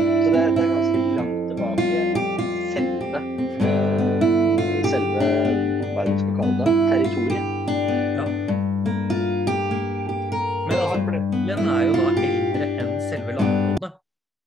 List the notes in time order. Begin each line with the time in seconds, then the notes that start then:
Already playing: G2 A#3 D4 E4
0.33 C4
0.56 E4
0.94 C4
1.18 F2
1.57 G3
1.78 F4
2.15 G4
2.38 F4
2.77 C4
3.01 G4
3.38 C4
3.60 G2 D3 B3 D4 G4
3.98 B3
4.21 E4
4.58 F4
4.84 G4
5.20 D4
5.45 B3
5.82 D4
6.06 G2
6.42 B3
6.66 E4
7.04 F4
7.30 G4
7.68 D4
7.88 B3
8.26 D4
8.48 G2
8.86 A#3
9.10 F4
9.47 G4
9.71 A#3
10.09 G4
10.32 A#4
10.71 C5
10.94 G2
11.32 B3
11.57 E4
11.94 F4
12.17 G4
12.54 D4
12.80 D4
13.16 D4
13.39 G2 B3 D4 G4